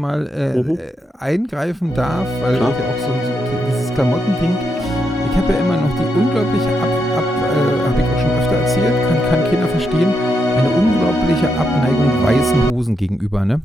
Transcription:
1.90 B1 B2 F#3 B3 D#4 B4 D#5 F#5
3.36 G#4
3.84 F#3 B3 D#4 F#4 D#5 F#5
4.58 E4
4.82 A#1 A#2 F#3 C#4 D#4 C#5 F#5
5.62 C#4
5.88 F#3 C#4 F#4 C#5 F#5
7.94 B1 B2 F#3 B3 D#4 B4 D#5 F#5
9.42 G#4
9.89 F#3 B3 D#4 F#4 D#5 F#5
10.61 E4
10.85 D#2 F#3 B3 D#4 D#5 F#5
11.62 C#4
11.86 F#3 B3 F#4 D#5 F#5

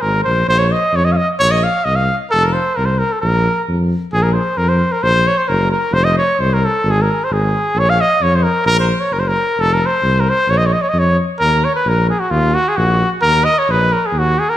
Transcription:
0.01 G#1 A#4
0.24 A#1 C5
0.48 A#1 C5
0.59 C#5
0.72 D#5
0.93 F2 C#5
1.05 D#5
1.12 F5
1.17 D#5
1.39 A#1 C#5
1.51 D#5
1.63 F5
1.84 C2 D#5
1.96 F5
2.29 F1 A4 A#4
2.42 A#4
2.53 C5
2.76 C2 A#4
2.86 C5
2.99 A#4
3.12 A4
3.21 A#1 A#4
3.68 F2
4.12 A#1 G#4
4.23 A#4
4.34 C5
4.57 F2 A#4
4.69 C5
4.92 A#4
5.03 A#1 C5
5.28 C#5
5.37 C5
5.48 F#1 A#4
5.71 A#4
5.91 F1 C5
6.04 D#5
6.18 C#5
6.39 C2 C5
6.54 A#4
6.65 A4
6.84 G#1
6.91 G#4
7.02 A#4
7.24 C5
7.30 G#1 G#4
7.74 A#1
7.79 C#5
7.90 F5
8.01 D#5
8.21 F2 C#5
8.36 C5
8.43 A#4
8.65 A#1 A#4
8.80 C5
9.00 C#5
9.11 F#1 A#4
9.20 C5
9.28 A#4
9.58 F1 A4
9.74 A#4
9.86 C5
10.03 C2
10.20 A#4
10.29 C5
10.48 A#1 C#5
10.58 D#5
10.67 C#5
10.73 D#5
10.82 C#5
10.89 F2 D#5
10.99 C#5
11.40 D#2 A#4
11.64 C#5
11.76 B4
11.85 A#1 A#4
12.10 G#4
12.20 F#4
12.30 D#2 F4
12.54 F#4
12.68 G#4
12.77 A#1 F#4
13.22 D#2 A#4
13.45 D#5
13.59 C#5
13.68 A#1 B4
13.93 A#4
14.06 G#4
14.12 D#2
14.19 F#4
14.39 G#4
14.50 A#4

